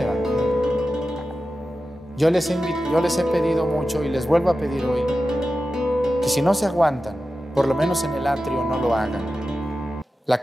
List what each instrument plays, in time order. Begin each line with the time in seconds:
Already playing: cello D2, qanun A3 B3 C#4 E4
0.25 qanun B3
0.38 qanun C#4
0.63 qanun D4
0.70 qanun D4
0.78 qanun D4
0.87 qanun D4
0.94 qanun D4
1.02 qanun D4
1.08 qanun D4
1.16 qanun D4
2.08 cello D2
2.34 qanun F#4
2.46 qanun E4
2.63 qanun F#4
2.75 qanun E4
2.85 qanun D4
2.97 qanun C#4
3.03 qanun C#4
3.08 qanun B3
3.26 qanun A3
4.79 qanun B3
5.08 qanun C#4
5.29 qanun D4
5.42 qanun D4
5.74 qanun B3
6.04 qanun C#4
6.22 qanun D4
6.95 cello D2
7.57 qanun E4
7.82 qanun F#4
8.36 qanun E4
8.73 qanun D4
8.83 qanun D4
8.89 qanun D4
8.96 qanun D4
9.05 qanun D4
9.13 qanun D4
9.19 qanun D4
9.27 qanun D4
9.34 qanun D4
9.42 qanun D4
9.48 qanun D4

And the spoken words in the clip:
Evangelio. Yo les, yo les he pedido mucho y les vuelvo a pedir hoy que si no se aguantan, por lo menos en el atrio no lo hagan. La